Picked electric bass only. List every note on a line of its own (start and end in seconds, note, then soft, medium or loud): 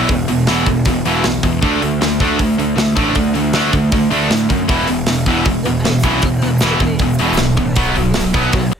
0.09 0.25 E1 medium
0.31 0.45 E1 medium
0.48 0.64 E1 medium
0.66 0.82 E1 loud
0.86 1.01 E1 medium
1.05 1.21 E1 medium
1.26 1.41 B1 medium
1.43 1.59 E2 medium
1.62 1.78 D2 medium
1.83 1.98 D2 medium
2.02 2.17 D2 loud
2.21 2.36 D2 medium
2.39 2.55 D2 medium
2.59 2.74 D2 medium
2.77 2.93 D2 medium
2.97 3.12 A1 medium
3.16 3.31 D2 loud
3.35 3.51 D2 medium
3.53 3.69 D2 medium
3.73 3.89 D2 medium
3.92 4.08 D2 medium
4.11 4.27 D2 medium
4.30 4.46 A2 medium
4.50 4.66 F#2 medium
4.69 4.85 E1 loud
4.88 5.04 E1 medium
5.08 5.23 E1 loud
5.27 5.42 E1 medium
5.45 5.61 E1 loud
5.67 5.82 E1 medium
5.85 6.00 E1 medium
6.04 6.19 B1 medium
6.23 6.39 E1 loud
6.44 6.59 E1 medium
6.62 6.77 E1 medium
6.80 6.96 E1 medium
7.00 7.15 E1 medium
7.20 7.35 E1 medium
7.38 7.54 B1 medium
7.57 7.73 A1 medium
7.77 7.92 B1 medium
7.96 8.12 B1 medium
8.16 8.31 B1 medium
8.34 8.50 B1 medium
8.53 8.69 B1 medium